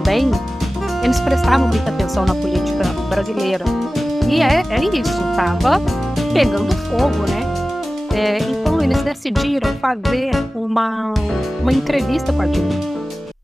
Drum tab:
CC |----------------|----------------|----------------|----------------|
RD |xx-xxx-xxx-xxx-x|xx-xxx-xxx-xxx-x|xx-xxx-xxx-xxx-x|xx-xxx-xxx-xxx-x|
HH |p-p-p-p-p-p-p-p-|p-p-p-p-p-p-p-p-|p-p-p-p-p-p-p-p-|p-p-p-p-p-p-p-p-|
SD |---oo--o----o---|----oo------o--o|----o-----o-o---|---oo-------o---|
BD |o-o-----o-o---o-|o-o-------o---o-|o-o-----o-o---o-|o-o-------o---o-|

CC |----------------|x---------------|
RD |----------------|--x-x-x-x-x-x-x-|
HH |----------------|--p---p---p---p-|
SD |o--o-o--o-o-----|----o-o---oo---o|
BD |o--o-o--o-o-----|o---------o-----|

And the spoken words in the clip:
bem, eles prestavam muita atenção na política brasileira. E é, é isso, estava pegando fogo, né? É, então, eles decidiram fazer uma, uma entrevista com a Dilma.